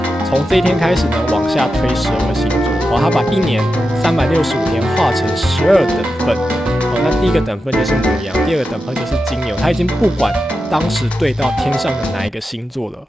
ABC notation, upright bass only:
X:1
M:4/4
L:1/8
Q:1/4=195
K:Bphr
V:1 name="Upright bass" clef=bass
=F,,3 _B,,,2 C,, _E,,2- | _E,,3 _B,,,3 =B,,,2- | B,,,3 _B,,,2 B,,, A,,,2- | A,,,3 E,,3 F,,2- |
F,,3 =F,,2 F,, E,,2- | E,,3 B,,,3 A,,,2 | z2 A,,, A,,, D,, z D,, z | z3 D,,3 B,,,2- |
B,,,3 E,,3 A,,,2- | A,,,3 E,,3 F,,2 |]